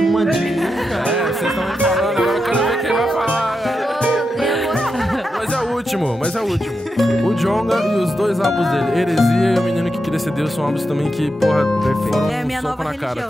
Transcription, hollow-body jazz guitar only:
0.00 0.34 E4 medium
0.33 1.06 F4 medium
1.06 1.45 G#4 medium
1.45 1.80 C5 medium
1.80 2.17 C#5 medium
2.17 2.55 A#4 medium
2.52 2.91 G#4 medium
2.90 3.25 A#4 medium
3.28 4.03 C5 medium
4.03 4.37 A#4 medium
4.42 6.21 G#4 medium

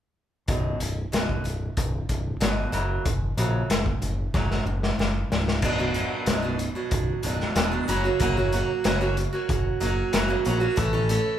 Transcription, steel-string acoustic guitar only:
0.48 0.79 F#2 medium
0.48 0.79 B2 medium
1.12 1.43 F#2 medium
1.12 1.43 B2 medium
1.44 1.74 F#2 medium
1.44 1.73 B2 medium
1.77 2.06 F#2 medium
1.77 2.06 B2 medium
2.09 2.38 F#2 medium
2.09 2.38 B2 medium
2.40 2.71 F#2 medium
2.40 2.72 B2 medium
2.72 3.03 F#2 medium
2.72 3.04 C#3 medium
2.72 3.04 F#3 medium
3.05 3.34 F#2 medium
3.05 3.35 C#3 medium
3.37 3.68 F#2 medium
3.37 3.68 C#3 medium
3.37 3.68 F#3 medium
3.70 3.99 F#2 medium
3.70 3.99 C#3 medium
4.02 4.31 F#2 medium
4.02 4.31 C#3 medium
4.34 4.64 F#2 medium
4.34 4.64 C#3 medium
4.34 4.65 F#3 medium
4.66 4.95 F#2 medium
4.66 4.96 C#3 medium
4.99 5.28 F#2 medium
4.99 5.28 C#3 medium
5.32 5.60 F#2 medium
5.32 5.60 C#3 medium
5.63 5.93 F#2 medium
5.63 5.64 B2 medium
5.63 5.79 B2 medium
5.63 5.79 F#3 medium
5.63 5.77 D4 medium
5.78 5.94 B2 soft
5.78 5.95 F#3 medium
5.78 5.95 D4 medium
5.94 6.26 F#2 medium
5.94 6.26 B2 medium
5.94 6.28 F#3 medium
5.94 6.27 D4 medium
6.26 6.57 F#2 medium
6.26 6.45 B2 medium
6.26 6.44 F#3 medium
6.26 6.41 D4 medium
6.42 6.58 B2 medium
6.42 6.59 F#3 soft
6.42 6.58 D4 medium
6.59 muted steel-string acoustic guitar stroke soft
6.75 7.22 B2 soft
6.75 7.23 F#3 medium
6.75 7.24 D4 medium
7.23 7.55 F#2 medium
7.23 7.55 B2 medium
7.23 7.56 F#3 medium
7.23 7.56 D4 medium
7.55 7.86 F#2 medium
7.55 7.74 B2 medium
7.55 7.72 F#3 medium
7.55 7.70 D4 medium
7.71 7.87 B2 soft
7.71 7.87 F#3 soft
7.71 7.86 D4 medium
7.88 8.19 F#2 medium
7.88 8.20 C#3 medium
7.88 8.05 F#3 medium
7.88 8.05 A#3 medium
7.88 8.05 C#4 medium
7.88 8.03 F#4 medium
8.04 8.20 F#3 soft
8.04 8.21 A#3 soft
8.04 8.21 C#4 medium
8.04 8.22 F#4 medium
8.20 8.69 F#2 medium
8.20 8.69 C#3 medium
8.20 8.38 F#3 medium
8.20 8.37 A#3 medium
8.20 8.37 C#4 medium
8.20 8.36 F#4 medium
8.37 8.51 F#3 medium
8.37 8.52 A#3 soft
8.37 8.54 C#4 medium
8.37 8.54 F#4 medium
8.53 8.84 F#3 medium
8.53 8.85 A#3 medium
8.53 8.85 C#4 medium
8.53 8.85 F#4 medium
8.84 9.33 F#2 medium
8.84 9.33 C#3 medium
8.84 9.01 F#3 medium
8.84 9.01 A#3 medium
8.84 9.01 C#4 medium
8.84 9.00 F#4 medium
9.01 9.16 F#3 soft
9.01 9.16 A#3 medium
9.01 9.17 C#4 medium
9.01 9.17 F#4 medium
9.17 muted steel-string acoustic guitar stroke soft
9.33 9.79 F#3 soft
9.33 9.80 A#3 soft
9.33 9.81 C#4 medium
9.33 9.82 F#4 medium
9.80 10.12 F#3 medium
9.80 10.13 A#3 medium
9.80 10.13 C#4 medium
9.80 10.13 F#4 medium
10.13 10.61 F#2 medium
10.13 10.62 C#3 medium
10.13 10.29 F#3 medium
10.13 10.29 A#3 medium
10.13 10.28 C#4 medium
10.13 10.27 F#4 medium
10.28 10.44 F#3 medium
10.28 10.44 A#3 medium
10.28 10.45 C#4 medium
10.28 10.46 F#4 medium
10.45 10.62 F#3 medium
10.45 10.60 A#3 medium
10.45 10.60 C#4 medium
10.45 10.59 F#4 medium
10.60 10.76 F#3 medium
10.60 10.76 A#3 soft
10.60 10.75 C#4 medium
10.60 10.75 F#4 medium
10.76 11.25 A2 medium
10.76 11.39 E3 medium
10.76 10.94 A3 medium
10.76 10.93 C#4 medium
10.76 10.93 E4 medium
10.76 10.92 A4 medium
10.93 11.08 A3 medium
10.93 11.09 C#4 medium
10.93 11.10 E4 medium
10.93 11.10 A4 medium
11.09 11.39 A3 medium
11.09 11.39 C#4 medium
11.09 11.39 E4 medium
11.09 11.39 A4 medium

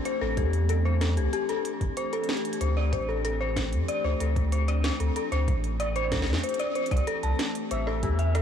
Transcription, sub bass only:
0.21 0.39 A1 loud
0.37 1.19 E2 loud
1.17 1.27 C2 medium
1.81 1.91 G1 loud
2.61 2.94 D2 loud
2.93 3.74 A1 loud
3.72 3.83 F2 medium
4.04 4.15 D2 medium
4.20 4.91 D2 medium
5.00 5.10 D2 loud
5.32 5.49 D2 loud
5.48 6.29 A1 loud
6.27 6.38 F2 medium
6.91 7.02 C2 loud
7.23 7.34 C2 medium
7.71 8.05 A1 loud
8.03 8.41 E2 loud

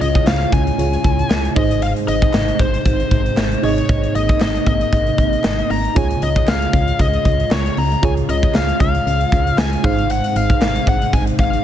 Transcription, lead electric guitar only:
0.01 0.27 D#5 medium
0.27 0.51 F5 loud
0.53 1.52 G#5 loud
1.56 1.82 D#5 medium
1.83 1.90 F5 loud
2.08 2.62 D#5 medium
2.60 3.67 C5 loud
3.64 4.15 C#5 medium
4.16 4.39 D#5 medium
4.42 4.66 D#5 loud
4.67 5.74 D#5 loud
5.71 5.97 A#5 loud
5.97 6.23 G#5 loud
6.23 6.49 D#5 medium
6.49 7.01 F5 loud
7.01 7.48 D#5 loud
7.52 7.78 C#5 medium
7.78 8.02 A#5 loud
8.05 8.11 G#5 loud
8.30 8.56 D#5 medium
8.56 8.79 F5 loud
8.81 9.58 F5 loud
9.59 9.85 G#5 loud
9.85 10.11 F5 medium
10.11 10.35 F#5 loud
10.37 10.88 F5 medium
10.89 11.14 F#5 loud
11.14 11.21 G#5 loud
11.40 11.64 F5 loud

